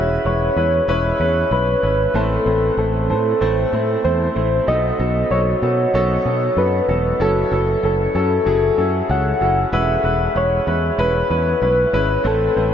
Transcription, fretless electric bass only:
Already playing: E1
0.25 E1
0.56 E2
0.88 E1
1.20 E2
1.51 B1
1.83 G#1
2.14 A1
2.46 A1
2.77 A1
3.10 A2
3.41 A1
3.73 A2
4.05 E2
4.36 A1
4.68 B1
4.99 B1
5.31 B1
5.62 B2
5.94 B1
6.25 B2
6.57 F#2
6.88 E1
7.20 F#1
7.51 F#1
7.83 F#1
8.15 F#2
8.46 F#1
8.78 F#2
9.09 C#2
9.41 F#1
9.73 E1
10.04 E1
10.36 E1
10.67 E2
10.98 E1
11.30 E2
11.62 B1
11.93 G#1
12.25 A1
12.56 A1

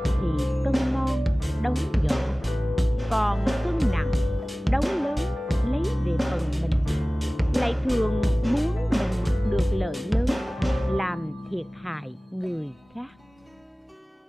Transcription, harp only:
Already playing: G2 G3 F4 G4 A4 D5 F5 G5 A5
0.02 C3 A3 D4
0.06 E4 C5
1.40 D3 A3 E4 F4 C5
2.41 A2 A3 C4
2.45 G4 B4
3.12 C5 G5
3.30 A4 E5
3.45 G4 C5
3.66 E4 A4
3.77 G2 G3 A3
3.81 F4 B4
4.83 D5 A5
5.02 D5 G5
5.16 B4 F5
5.36 A4 D5
5.47 C3 A3 D4
5.52 E4 C5
6.85 D3 A3 E4 F4 C5
7.86 A2 A3 C4
7.91 G4 B4
8.57 C5 G5
8.76 A4 E5
8.91 G4 C5
9.12 E4 A4
9.22 G2 G3 A3
9.27 F4 B4
10.29 D5 A5
10.47 D5 G5
10.56 C3 G3
10.62 A3 E4
10.68 D5

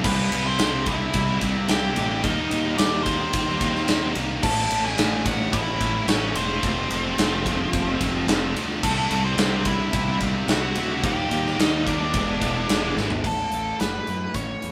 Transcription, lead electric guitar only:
0.05 B3 B4
0.46 C4 C5
0.87 E4 E5
1.70 G4 G5
2.24 D#4 D#5
2.78 D4 D5
3.03 C4 C5
4.43 A4 A5
4.85 G#4 G#5
5.27 F#4 F#5
5.53 E4 E5
6.08 C#4 C#5
6.36 C4 C5
8.83 A3 A4
9.24 C4 C5
9.66 E4 E5
10.51 F#4 F#5
11.04 G4 G5
11.59 D#4 D#5
11.88 D4 D5
13.26 A4
13.54 A4
13.81 B4
14.35 C#5

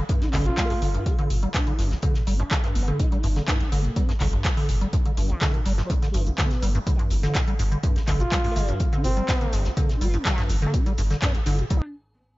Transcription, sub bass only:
0.34 G1
0.82 G1
1.30 G1
1.79 G1
2.27 G1
2.75 G1
3.24 G1
3.72 G1
4.21 G1
4.69 G1
5.17 G1
5.66 G1
6.14 G1
6.62 G1
7.11 G1
7.59 G1
8.08 G1
8.56 G1
9.04 G1
9.53 G1
10.01 G1
10.50 G1
10.98 G1
11.46 G1

